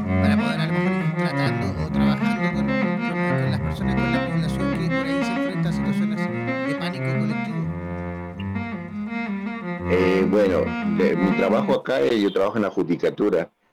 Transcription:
X:1
M:3/4
L:1/16
Q:1/4=94
K:Ebdor
V:1 name="Cello" clef=bass
G,, A, B, E, F, G, E, F, D, B,, G,, E,, | [K:Fm] D,, A, B, F, D,, C F, B, F, C, G,, E,, | C,, B, C =E, C,, D E, C D B, D E, | D,, G, A, F, B,, C D F, C, A, B, =E, |
F,,4 G,, B, F, A, B, G, B, F, | F,, F, A, G, F,, B, A, G, F, B, A, G, |]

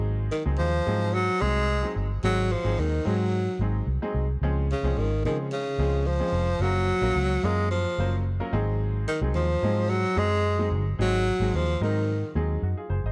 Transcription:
X:1
M:4/4
L:1/16
Q:1/4=110
K:Abmix
V:1 name="Upright piano"
[G,A,CEA]2 z [G,A,CEA]2 z [G,A,CEA]2 z2 [G,A,CEA]2 z [G,A,CEA]2 z | [G,A,CEA]2 z [G,A,CEA]2 z [G,A,CEA]2 z2 [G,A,CEA]2 z [G,A,CEA]2 z | [F,A,CDA]2 z [F,A,CDA]2 z [F,A,CDA]2 z2 [F,A,CDA]2 z [F,A,CDA]2 z | [G,B,DFB]2 z [G,B,DFB]2 z [G,B,DFB]2 z2 [G,B,DFc]2 z [G,B,DFB] [G,A,CEA]2- |
[G,A,CEA]2 z [G,A,CEA]2 z [G,A,CEA]2 z2 [G,A,CEA]2 z [G,A,CEA]2 z | [G,A,CEA]2 z [G,A,CEA]2 z [G,A,CEB]2 z2 [G,A,CEA]2 [EG] [FA] [Ac] [ce] |]
V:2 name="Tenor saxophone" clef=bass
z2 E,2 F,4 G,2 A,4 z2 | G,2 F,2 E,2 G,4 z6 | z2 D,2 E,2 E,2 D,4 F,4 | G,6 A,2 F,4 z4 |
z2 E,2 F,4 G,2 A,4 z2 | G,4 F,2 E,4 z6 |]
V:3 name="Fingered electric bass" clef=bass
A,,,3 D,, E,,2 A,,4 C,,4 =G,,,2 | A,,,3 A,,, E,,2 A,,4 A,,,2 C,, z C,,2 | D,,3 C,, A,,,2 D,4 D,,4 F,,,2 | G,,,3 B,,, D,,2 G,,4 G,,,4 A,,,2- |
A,,,3 C,, E,,2 A,,4 G,,4 =G,,,2 | A,,,3 A,,, E,,2 A,,4 E,,2 G,, z G,,, A,,, |]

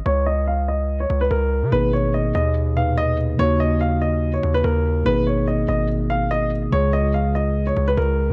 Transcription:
X:1
M:4/4
L:1/16
Q:1/4=144
K:G#dor
V:1 name="Grand piano"
c2 d2 e2 d3 c2 B A4 | B2 c2 d2 d2 z2 e2 d2 z2 | c2 d2 e2 d3 c2 B A4 | B2 c2 d2 d2 z2 e2 d2 z2 |
c2 d2 e2 d3 c2 B A4 |]
V:2 name="Tine electric piano"
z16 | [B,,A,DG]8- [B,,A,DG]2 [A,,B,,DB]6 | [C,A,DF]16 | [B,,A,DG]16 |
[C,G,EG]16 |]
V:3 name="808-style bass" clef=bass
C,,8- C,,2 C,,2 C,,3 C, | G,,,6 D,,8- D,,2 | D,,8- D,,2 D,,2 D,,4 | G,,,6 G,,,8- G,,,2 |
C,,8- C,,2 C,,2 C,,3 C, |]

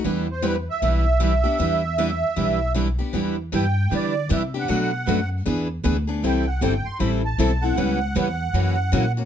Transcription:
X:1
M:4/4
L:1/16
Q:"Swing" 1/4=156
K:Em
V:1 name="Accordion"
z2 c2 B2 e8- e2- | e12 z4 | z4 g4 d4 e2 f2- | f6 z8 z2 |
g2 f2 g2 c'2 b2 a4 f2- | f12- f2 z2 |]
V:2 name="Steel-string acoustic guitar"
[E,G,DEB]2 z2 [E,G,DEB] z3 [E,G,DEB]2 z2 [E,G,DEB] z3 | [E,G,DEB]2 z2 [E,G,DEB] z3 [E,G,DEB]2 z2 [E,G,DEB] z3 | [E,G,DEB]2 z2 [E,G,DEB] z3 [E,G,DEB]2 z2 [E,G,DEB] z3 | [B,,F,A,DFB]2 z2 [B,,F,A,DFB] z3 [E,B,D^GB]2 z2 [E,B,DGB] z3 |
[E,G,CEA]2 z2 [E,G,CEA] z3 [E,G,CEA]2 z2 [E,G,CEA] z3 | [^C,G,B,EB]2 z2 [C,G,B,EB] z3 [F,^CE^A]2 z2 [F,CEA] z3 |]
V:3 name="Steel-string acoustic guitar"
[E,B,DG]2 z2 [E,B,DG] z3 [E,B,DG]2 z2 [E,B,DG] z [B,DG]2 | [E,B,DG]2 z2 [E,B,DG] z3 [E,B,DG]2 z2 [E,B,DG] z [B,DG]2 | [E,B,DG]2 z2 [E,B,DG] z3 [E,B,DG]2 z2 [E,B,DG] z [B,DG]2 | [B,,F,A,DF]2 z2 [B,,F,A,DF] z3 [E,B,D^G]2 z2 [E,B,DG] z [B,DG]2 |
[E,G,CEA]2 z2 [E,G,CEA] z3 [E,G,CEA]2 z2 [E,G,CEA] z [CEA]2 | [^C,E,B,^CG]2 z2 [C,E,B,CG] z3 [C,E,^A,CF]2 z2 [C,E,A,CF] z [A,CF]2 |]
V:4 name="Upright bass" clef=bass
E,,8 B,,,8 | E,,8 B,,,8 | E,,4 G,,4 D,4 C,4 | B,,4 F,,4 E,,4 D,,4 |
C,,4 G,,,2 z2 A,,,4 B,,,4 | ^C,,4 E,,4 F,,4 ^A,,4 |]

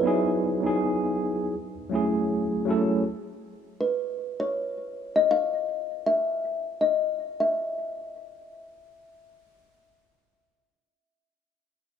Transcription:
X:1
M:4/4
L:1/16
Q:"Swing 16ths" 1/4=80
K:F#dor
V:1 name="Kalimba"
B8- B3 z4 z | z4 B3 c4 d =f4 | e4 d3 e4- e z4 | z16 |]
V:2 name="Tine electric piano"
[F,B,DEG]2 z [F,B,DEG]4 z3 [F,A,CEG]2 z2 [F,A,CEA] z | z16 | z16 | z16 |]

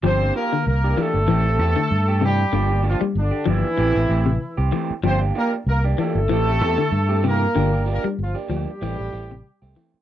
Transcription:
X:1
M:4/4
L:1/16
Q:"Swing 16ths" 1/4=96
K:Gdor
V:1 name="Horn section"
[Cc]2 [B,B]2 [B,B]2 [A,A]8 [G,G]2- | [G,G]2 [F,F]2 [D,D]2 [E,E]8 z2 | [Cc]2 [B,B]2 [B,B]2 [A,A]8 [B,B]2- | [B,B]2 [B,B]2 [F,F]2 [G,G]8 z2 |]
V:2 name="Clean electric guitar"
[F,DG] [B,DG] [F,B,G] z2 [B,DG] [F,B,DG] z [E,A,CG] [A,CG] [E,A,CG] z2 [A,G] [E,A,CG] z | [F,B,DG] [B,DG] [F,B,DG] z2 [DG] [F,B,DG] z [E,A,CG] [A,CG] [A,CG] z2 [CG] [E,A,CG] z | [F,B,DG] [B,DG] [F,B,DG] z2 [B,DG] [F,B,DG] z [E,A,CG] [A,CG] [E,A,CG] z2 [A,CG] [E,A,CG] z | [F,B,DG] [B,DG] [F,B,DG] z2 [B,DG] [F,B,DG] z [E,A,CG] [A,CG] [E,A,CG] z2 [A,CG] [E,A,C] z |]
V:3 name="Clean electric guitar" clef=bass
F,2 z D,2 z E,2 E,2 z D,2 z C,2 | D,2 z G,2 z F,2 z3 C,2 z E,2 | F,2 z4 E,2 E,2 z D,2 z C,2 | D,2 z G,2 z F,2 E,2 z C,2 z E,2 |]
V:4 name="Fingered electric bass" clef=bass
G,,,2 z2 C,,2 z G,,, A,,,2 E,, z G,,4 | G,,,3 z G,,, z G,,, z A,,, A,,, A,,,2 z C,, z2 | G,,,2 z2 C,,2 z G,,, A,,,2 E,, z G,,4 | G,,,3 z G,,, z D,, z A,,, A,,, A,,,2 z C,, z2 |]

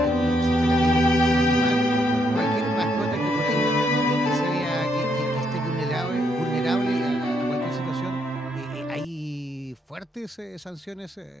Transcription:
X:1
M:4/4
L:1/16
Q:1/4=80
K:Dmix
V:1 name="Violin"
g12 a4 | b6 a2 c'4 a3 f | g6 f2 e4 z4 |]
V:2 name="Violin"
G12 A4 | B6 A2 c4 A3 F | G6 F2 E4 z4 |]
V:3 name="Viola"
B,2 B,8- B,2 ^C4 | D2 A,2 B,2 C2 D2 A,6 | B,4 E2 D2 C4 E2 D2 |]
V:4 name="Cello" clef=bass
E,,8 A,,8 | D,8 C,8 | B,,8 C,8 |]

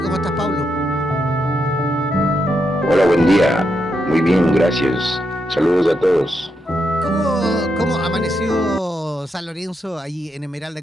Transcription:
X:1
M:6/8
L:1/8
Q:3/8=56
K:Bphr
V:1 name="Oboe"
A6 | e d c B A G | F4- F z | e d c3 G |]
V:2 name="Grand piano"
E,, D D, C, D, D | G,,, B, [DG] A,,, F, [CF] | [B,,,F,B,^D]6 | E,, G, [B,E] E,, A, [CE] |]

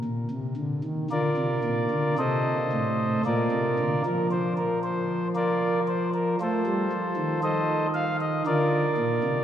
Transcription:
X:1
M:3/4
L:1/16
Q:1/4=57
K:Bb
V:1 name="Pipe organ"
z4 [FBd]4 [Ace]4 | [FBd]3 B c B c2 [FBd]2 c B | [FAc]4 [Ace]2 f e [FBd]4 |]
V:2 name="Pipe organ" clef=bass
B,, C, D, E, D, C, B,, D, C,2 A,,2 | B,, C, D, F,8- F, | A, G, F, E,4- E, D,2 B,, C, |]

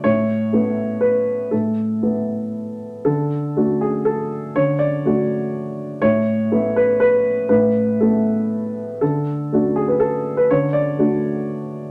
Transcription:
X:1
M:3/4
L:1/16
Q:1/4=121
K:Dlyd
V:1 name="Upright piano"
c8 B4 | A8- A2 z2 | A6 G2 A4 | c2 d8 z2 |
c6 B2 B4 | B4 A6 z2 | A6 G B A3 B | c2 d8 z2 |]
V:2 name="Upright piano"
A,,4 [A,B,E]8 | A,,4 [A,B,E]8 | D,4 [A,DF]8 | D,4 [A,DF]8 |
A,,4 [A,B,E]8 | A,,4 [A,B,E]8 | D,4 [A,DF]8 | D,4 [A,DF]8 |]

